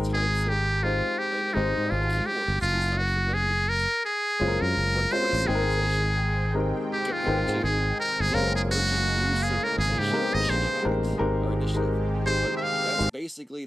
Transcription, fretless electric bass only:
0.00 1.00 G#1 medium
1.57 1.72 G#1 medium
1.77 1.88 G#2 medium
1.92 2.19 G#1 medium
2.48 2.59 G1 medium
2.62 3.85 F#1 loud
4.41 4.57 F#1 medium
4.62 4.73 F#2 medium
4.77 5.05 F#1 medium
5.33 5.44 A1 medium
5.49 6.72 G#1 loud
7.28 7.43 G#1 medium
7.48 7.59 G#2 medium
7.64 7.91 G#1 medium
8.20 8.31 G1 medium
8.34 9.57 F#1 medium
9.78 9.94 G#1 loud
9.99 10.10 G#2 medium
10.35 10.46 G#1 medium
10.50 10.65 A#1 medium
10.86 11.13 A1 medium
11.21 12.43 G#1 medium
13.00 13.10 G#1 medium

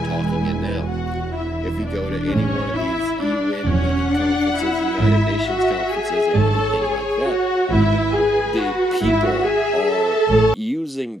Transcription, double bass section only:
0.00 2.07 E1 soft
2.30 3.40 A1 medium
3.65 4.77 E1 medium
5.00 6.10 G#1 medium
6.35 7.45 G#1 medium
7.70 8.78 G#1 medium
9.01 10.07 G#1 medium
10.31 10.54 A1 medium

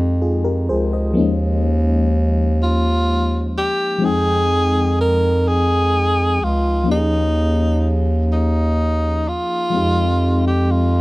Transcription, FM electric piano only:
0.00 1.11 F3 medium
0.00 1.15 G#3 medium
0.00 1.13 C4 medium
0.00 1.13 D#4 medium
0.00 0.19 G4 medium
0.22 0.44 F4 soft
0.22 0.44 G#4 medium
0.44 0.67 G4 soft
0.44 0.67 A#4 medium
0.69 0.92 G#4 medium
0.69 0.91 C5 medium
0.93 1.38 C5 soft
0.93 1.38 D#5 medium
1.13 3.96 F3 medium
1.13 3.97 A#3 medium
1.13 3.98 C#4 medium
1.19 3.99 G#3 medium
1.19 3.99 D#4 medium
3.98 6.82 F3 medium
3.98 6.83 G#3 medium
3.98 6.83 C4 soft
4.03 6.84 D#4 medium
4.03 6.85 G5 medium
6.84 9.67 F3 medium
6.84 9.68 A#3 soft
6.84 9.69 C#4 soft
6.89 9.70 D#4 soft
6.89 6.96 G4 soft
6.97 9.74 G#4 medium
9.70 11.01 F3 medium
9.70 11.01 G#3 medium
9.70 11.01 C4 medium
9.75 11.01 D#4 medium
9.75 11.01 G4 medium

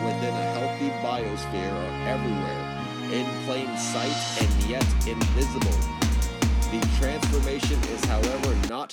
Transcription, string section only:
0.00 1.17 A#2 medium
0.00 1.17 F3 medium
0.00 1.17 C#4 medium
0.00 1.15 A#4 medium
0.00 1.17 F5 medium
1.18 2.78 C#2 medium
1.18 2.78 C#3 medium
1.18 2.78 G#3 medium
1.18 2.78 F4 medium
1.18 3.58 G#4 medium
2.79 3.59 B2 medium
2.79 3.59 B3 medium
2.79 3.59 D#4 medium
2.79 3.59 D#5 medium
3.60 4.40 A#2 medium
3.60 4.40 A#3 medium
3.60 4.40 D4 medium
3.60 4.40 F4 medium
3.60 4.40 F5 medium
4.41 6.00 D#2 medium
4.41 6.00 D#3 medium
4.41 6.00 A#3 medium
4.41 6.00 F#4 medium
4.41 7.60 A#4 medium
6.02 7.61 A#2 medium
6.02 7.61 F3 medium
6.02 7.61 C#4 medium
6.02 7.61 F5 medium
7.63 8.69 C#2 medium
7.63 8.69 C#3 medium
7.63 8.69 G#3 medium
7.63 8.69 F4 medium
7.63 8.69 G#4 medium

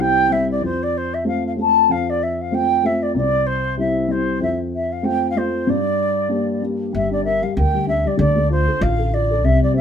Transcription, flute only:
0.01 0.34 G5 loud
0.32 0.50 E5 medium
0.51 0.63 D5 medium
0.65 0.84 C5 medium
0.83 0.99 D5 medium
0.97 1.15 C5 medium
1.14 1.26 E5 medium
1.27 1.43 F5 medium
1.47 1.52 F5 medium
1.61 1.93 A5 medium
1.91 2.11 F5 medium
2.09 2.24 D5 medium
2.23 2.42 E5 medium
2.41 2.56 F5 medium
2.54 2.87 G5 loud
2.86 3.04 E5 medium
3.02 3.15 D5 medium
3.16 3.48 D5 medium
3.46 3.78 C5 medium
3.79 4.13 E5 medium
4.11 4.42 C5 medium
4.42 4.59 E5 medium
4.75 4.93 E5 medium
4.92 5.06 F5 medium
5.04 5.29 G5 medium
5.30 5.39 F5 medium
5.37 5.71 C5 medium
5.69 6.63 D5 medium
6.95 7.11 E5 medium
7.12 7.24 D5 medium
7.24 7.44 E5 medium
7.43 7.56 F5 medium
7.57 7.86 G5 medium
7.88 8.08 E5 medium
8.07 8.18 D5 medium
8.19 8.48 D5 medium
8.51 8.84 C5 medium
8.82 9.15 F5 medium
9.14 9.46 D5 medium
9.44 9.62 E5 medium
9.63 9.75 D5 medium
9.76 9.80 E5 medium

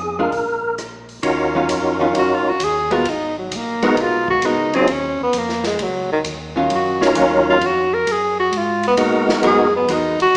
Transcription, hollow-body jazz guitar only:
0.19 0.32 G#3 medium
0.19 0.32 D4 medium
0.19 0.32 F4 medium
1.55 1.68 D#3 medium
1.55 1.68 F#3 medium
1.55 1.69 C#4 medium
1.55 1.69 F4 medium
2.00 2.13 D#3 medium
2.00 2.14 F#3 medium
2.00 2.14 C#4 medium
2.00 2.14 F4 medium
2.91 3.04 G#3 medium
2.91 3.05 B3 medium
2.91 3.05 F#4 medium
2.91 3.05 A#4 medium
3.83 4.40 G#3 medium
3.83 4.41 B3 medium
3.83 4.41 F#4 medium
3.83 4.41 A#4 medium
4.45 4.72 G#3 soft
4.45 4.72 B3 soft
4.45 4.72 F#4 soft
4.45 4.72 A#4 soft
6.56 7.13 D#3 medium
6.56 7.14 F#3 medium
6.56 7.14 C#4 medium
6.56 7.14 F4 medium
7.16 7.44 D#3 medium
7.16 7.44 F#3 medium
7.16 7.44 C#4 medium
7.16 7.45 F4 medium
9.43 9.71 G#3 medium
9.43 9.72 B3 medium
9.43 9.72 F#4 medium
9.43 9.72 A#4 medium
9.89 10.17 G#3 medium
9.89 10.18 B3 medium
9.89 10.18 F#4 medium
9.89 10.18 A#4 medium

